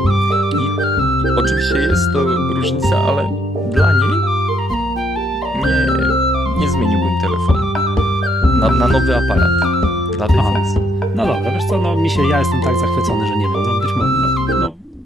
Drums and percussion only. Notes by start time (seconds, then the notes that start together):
7.49 bodhran
7.75 bodhran
7.97 bodhran
8.44 bodhran
8.69 bodhran
8.90 bodhran
9.36 bodhran
9.62 bodhran
9.83 bodhran
10.29 bodhran
10.55 bodhran
10.76 bodhran
11.02 bodhran